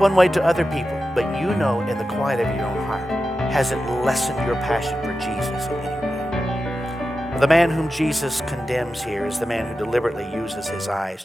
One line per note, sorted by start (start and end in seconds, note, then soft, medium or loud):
0.00 0.55 D#2 medium
0.00 0.22 C4 medium
0.00 0.19 C5 soft
0.00 0.25 D#5 medium
0.00 0.09 G#5 medium
0.09 0.34 G#5 medium
0.25 0.53 D#3 medium
0.25 0.53 C4 medium
0.25 0.50 D#5 medium
0.41 0.56 G#5 medium
0.55 0.85 D#2 medium
0.55 0.80 D#5 medium
0.71 0.96 G5 medium
0.85 1.15 C#4 soft
0.85 1.11 C#5 medium
1.01 1.27 G5 medium
1.18 1.47 G3 medium
1.18 1.47 C#4 medium
1.18 1.44 D#5 medium
1.34 1.49 G5 medium
1.49 1.80 G#2 medium
1.49 1.75 D#5 medium
1.64 1.90 G#5 medium
1.80 2.09 C4 medium
1.80 2.06 C5 medium
1.95 2.22 G#5 medium
2.12 2.40 G#3 medium
2.12 2.41 C4 medium
2.12 2.38 D#5 medium
2.27 2.43 G#5 medium
2.43 2.75 C2 medium
2.43 2.69 E5 medium
2.59 2.85 G5 medium
2.74 3.05 C4 medium
2.74 3.01 A4 medium
2.92 3.18 G5 medium
3.09 3.38 A3 medium
3.09 3.38 C4 medium
3.09 3.35 E5 medium
3.24 3.50 G5 medium
3.39 3.71 C2 medium
3.39 3.65 E5 medium
3.54 3.82 G5 medium
3.72 4.02 C4 medium
3.72 3.99 A4 medium
3.87 4.15 G5 medium
4.04 4.35 A3 medium
4.04 4.35 C4 medium
4.04 4.32 E5 medium
4.21 4.38 G5 medium
4.37 4.70 C2 medium
4.37 4.64 D5 medium
4.53 4.80 F#5 medium
4.69 5.00 D4 medium
4.69 4.97 A4 medium
4.85 5.14 F#5 medium
5.03 5.33 A3 medium
5.03 5.34 D4 medium
5.03 5.30 D5 medium
5.21 5.47 F#5 medium
5.38 5.69 C2 medium
5.38 5.63 D5 medium
5.54 5.79 F#5 medium
5.70 5.99 D4 medium
5.70 5.96 A4 medium
5.85 6.11 F#5 medium
6.02 6.31 A3 medium
6.02 6.31 D4 medium
6.02 6.28 D5 medium
6.18 6.34 F#5 medium
6.32 6.64 B1 medium
6.32 6.59 D5 medium
6.48 6.76 G5 medium
6.65 6.96 D4 soft
6.65 6.93 B4 medium
6.83 7.10 G5 medium
6.99 7.29 B3 medium
6.99 7.30 D4 medium
6.99 7.26 D5 medium
7.18 7.33 G5 medium
7.32 7.64 C2 medium
7.32 7.59 E5 medium
7.46 7.75 A5 medium
7.63 7.94 A4 soft
7.82 8.13 A5 medium
8.02 8.37 A3 soft
8.02 8.33 E5 medium
8.21 8.40 A5 medium
8.39 8.78 D2 medium
8.39 8.72 D5 medium
8.59 8.91 G5 soft
8.79 9.15 D4 soft
8.79 9.11 B4 soft
9.00 9.31 G5 medium
9.19 9.54 B3 soft
9.19 9.54 D4 soft
9.19 9.50 D5 soft
9.37 9.57 G5 medium
9.57 9.93 D2 medium
9.57 9.87 D5 medium
9.76 10.06 F#5 soft
9.95 10.28 D4 soft
9.95 10.25 A4 soft
10.14 10.43 F#5 soft
10.33 10.64 A3 soft
10.33 10.64 D4 soft
10.33 10.61 D5 soft
10.51 10.68 F#5 soft
10.66 10.98 G2 soft
10.66 10.98 B4 medium
10.66 10.98 D5 medium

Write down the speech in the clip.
one way to other people, but you know in the quiet of your own heart has it lessened your passion for Jesus in any way? Well, the man whom Jesus condemns here is the man who deliberately uses his eyes